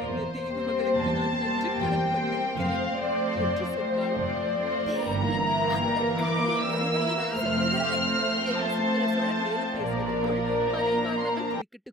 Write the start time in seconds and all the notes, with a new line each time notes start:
0.05 E1 E2 C5
0.49 G3 A#3 C4 C5
0.94 E1 E2 A5
1.37 G3 A#3 C4 C5
1.78 E1 E2 G5
2.18 G3 A#3 C4 C5
2.57 F1 F2 F3 A3 C4 C5 F5
2.95 F3 A3 C4 C5 D5
3.36 F1 F2
3.76 F3 A3 C4 C5
4.16 F1 F2 D5
4.60 F3 A3 C4 C5
5.03 G1 G2 E3 G3 A#3 A#4 A#5
5.23 A#3
5.44 E4
5.64 A#3
5.82 G3
6.01 A#3
6.18 E4 D6
6.40 A#3
6.58 G3 E6
6.77 A#3
6.97 E4
7.16 A#3
7.36 F1 F2 F3 A3 C5 F6
7.56 C4
7.74 A3
7.96 C4
8.18 A3
8.38 C4
8.57 A3 A5
8.79 C4
8.98 A3
9.19 C4
9.38 A3
9.59 C4
9.77 A#1 A#2 A#3 A#4 D5
10.03 D4
10.23 A#3
10.46 D4
10.70 A#3 A#5
10.92 D4
11.13 A#3
11.19 C6
11.28 A#5
11.34 D4
11.38 A5
11.47 A#5
11.56 C2 C3 E3 G3 A4 G5